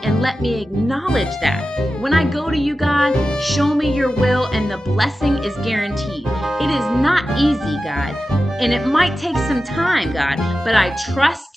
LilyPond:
<<
  \new Staff \with { instrumentName = "Violin" } { \time 3/4 \key c \minor \tempo 4 = 174 g'4. r4. | g''8 f''4 ees''8 c''8 aes'8~ | aes'4. r4 c''8 | d''4. r8 c''4 |
b'2~ b'8 r8 | g''8 ees''8 f''8 g''8 ees''8 d''8 | c''16 bes'16 c''2 r8 | aes''8 f''8 g''8 aes''8 f''8 ees''8 |
d''16 c''16 d''2 r8 | bes''8 g''8 aes''8 bes''8 g''8 r8 | aes''8 f''8 g''8 aes''8 f''8 r8 | }
  \new Staff \with { instrumentName = "Bandoneon" } { \time 3/4 \key c \minor << { r2. | r2. | r2. | r2. |
r2. | g''8 ees''8 f''8 g''8 ees''8 d''8 | c''16 bes'16 c''2 r8 | aes''8 f''8 g''8 aes''8 f''8 ees''8 |
d''16 c''16 d''2 r8 | bes''8 g''8 aes''8 bes''8 g''8 r8 | aes''8 f''8 g''8 aes''8 f''8 r8 | } \\ { r2. | r2. | r2. | r2. |
r2. | <d'' ees''>4. r4. | <ees' aes'>8 <ees' aes'>2 r8 | <d'' f''>4. r4. |
g'8 g'2 r8 | <ees'' g''>4. r4. | <c'' f''>4. r4. | } >> }
  \new Staff \with { instrumentName = "String section" } { \time 3/4 \key c \minor <c' d' g'>8 r8 <c' d' g'>8 r8 <b d' g'>8 r8 | <c' ees' g'>8 r8 <c' ees' g'>8 r8 <c' ees' g'>8 r8 | <ees' f' aes'>8 r8 <ees' f' aes'>8 r8 <ees' f' aes'>8 r8 | <d' ees' c''>8 r8 <d' ees' c''>8 r8 <d' ees' c''>8 r8 |
<d' g' b'>8 r8 <d' g' b'>8 r8 <d' g' b'>8 r8 | <d' ees' c''>8 r8 <d' ees' c''>8 r8 <d' ees' c''>8 r8 | <ees' f' aes'>8 r8 <ees' f' aes'>8 r8 <ees' f' aes'>8 r8 | <d' f' aes'>8 r8 <d' f' aes'>8 r8 <d' f' aes'>8 r8 |
<c' d' g'>8 r8 <c' d' g'>8 r8 <b d' g'>8 r8 | <c' ees' bes'>8 r8 <c' ees' bes'>8 r8 <c' ees' bes'>8 r8 | <c' f' aes'>8 r8 <c' f' aes'>8 r8 <c' f' aes'>8 r8 | }
  \new Staff \with { instrumentName = "Grand piano" } { \clef bass \time 3/4 \key c \minor <g,, g, d g c' g'>8 r8 <d, d g c' g'>8 r8 <g,, g, d g b g'>8 r8 | <c, c ees g c' g'>8 r8 <g,, g, ees g c' g'>8 r8 <c, c ees g c' g'>8 r8 | <f, ees f aes c' f'>8 r8 <c, c ees aes c' f'>8 r8 <f, ees f aes c' f'>8 r8 | <c, c ees c' d' g'>8 r8 <g,, g, ees c' d' g'>8 r8 <c, c ees c' d' g'>8 r8 |
<g,, g, d g b g'>8 r8 <d, d g b g'>8 r8 <g,, g, d g b g'>8 r8 | <c, c ees c' d' g'>8 r8 <g,, g, ees c' d' g'>8 r8 <c, c ees c' d' g'>8 r8 | <c, c f c' ees' aes'>8 r8 <c, c f c' ees' aes'>8 r8 <c, c f c' ees' aes'>8 r32 b,,32 c,32 des,32 | <d, d f aes d' aes'>8 r8 <aes,, aes, f aes d' aes'>8 r8 <d, d f aes d' aes'>8 r8 |
<g,, g, d g c' g'>8 r8 <d, d g c' g'>8 r8 <g,, g, d g b g'>8 r8 | <c, c ees bes c' g'>8 r8 <g,, g, ees bes c' g'>8 r8 <c, c ees bes c' g'>8 r32 d,32 ees,32 e,32 | <f, f aes c' aes'>8 r8 <c, c f aes c' aes'>8 r8 <f, f aes c' aes'>8 r8 | }
  \new Staff \with { instrumentName = "Double bass" } { \clef bass \time 3/4 \key c \minor g,,8 r8 d,8 r8 g,,8 r8 | c,8 r8 g,,8 r8 c,8 r8 | f,8 r8 c,8 r8 f,8 r8 | c,8 r8 g,,8 r8 c,8 r8 |
g,,8 r8 d,8 r8 g,,8 r8 | c,8 r8 g,,8 r8 c,8 r8 | c,8 r8 c,8 r8 c,8 c,8 | d,8 r8 aes,,8 r8 d,8 r8 |
g,,8 r8 d,8 r8 g,,8 r8 | c,8 r8 g,,8 r8 c,8 ees,8 | f,8 r8 c,8 r8 f,8 r8 | }
>>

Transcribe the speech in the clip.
and let me acknowledge that. When I go to you, God, show me your will, and the blessing is guaranteed. It is not easy, God, and it might take some time, God, but I trust